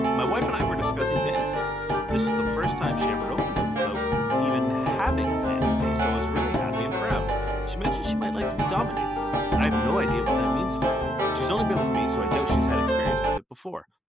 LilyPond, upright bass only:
\new Staff \with { instrumentName = "Upright bass" } { \clef bass \time 4/4 \key g \minor \tempo 4 = 162 d,4. a,,4. g,,4~ | g,,4. d,4 a,,8 g,,4~ | g,,4. d,4. a,,4~ | a,,4. ees,4 ees,8 d,4~ |
d,4. a,,4. g,,4~ | g,,4. d,4 a,,8 g,,4~ | g,,4. d,4. a,,4~ | a,,4. ees,4. d,4~ |
d,4. d,4. g,,4 | }